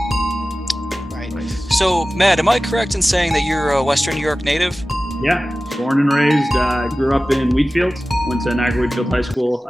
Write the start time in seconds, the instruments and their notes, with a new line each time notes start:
Already playing: 808-style bass A#1, ambient pad A#3 D#4
0.11 808-style bass C2, ambient pad C3 G3 D4, synth bell C6, kick, closed hi-hat
0.31 closed hi-hat
0.51 closed hi-hat
0.71 closed hi-hat
0.91 snare, closed hi-hat
1.11 808-style bass C2, closed hi-hat
1.31 closed hi-hat
1.51 808-style bass C2, kick, closed hi-hat
1.71 808-style bass C2, synth bell A#5, kick, closed hi-hat
1.91 808-style bass C2, closed hi-hat
2.11 closed hi-hat
2.31 closed hi-hat
2.51 snare, closed hi-hat
2.71 closed hi-hat
2.91 808-style bass C2, kick, closed hi-hat
3.11 808-style bass C2, kick, closed hi-hat
3.31 808-style bass A#1, ambient pad G#3 A#3 D#4, synth bell G#5, kick, closed hi-hat
3.51 closed hi-hat
3.71 closed hi-hat
3.81 808-style bass F2
3.91 closed hi-hat
4.06 808-style bass A#1
4.11 snare, closed hi-hat
4.31 808-style bass A#1, closed hi-hat
4.51 closed hi-hat
4.61 808-style bass D2
4.71 808-style bass A#1, kick, closed hi-hat
4.90 808-style bass A#1, synth bell C6, kick, closed hi-hat
5.11 808-style bass A#1, closed hi-hat
5.31 closed hi-hat
5.51 closed hi-hat
5.56 closed hi-hat
5.61 closed hi-hat
5.66 closed hi-hat
5.71 snare, closed hi-hat
5.91 closed hi-hat
6.11 synth bell A#5, closed hi-hat
6.31 synth bell G#5, closed hi-hat
6.51 808-style bass C2, ambient pad C3 G3 A#3 D4 D#4, synth bell C6, kick, closed hi-hat
6.71 closed hi-hat
6.91 closed hi-hat
7.11 808-style bass C2, kick
7.31 snare, closed hi-hat
7.51 808-style bass C2, kick
7.71 closed hi-hat
7.81 cross-stick
7.91 closed hi-hat
7.96 closed hi-hat
8.01 closed hi-hat
8.06 closed hi-hat
8.11 808-style bass C2, synth bell A#5, kick, closed hi-hat
8.31 808-style bass C2, closed hi-hat
8.51 closed hi-hat
8.71 808-style bass C2, kick, open hi-hat
8.91 snare, closed hi-hat
9.11 808-style bass C2, kick
9.31 808-style bass C2, kick, closed hi-hat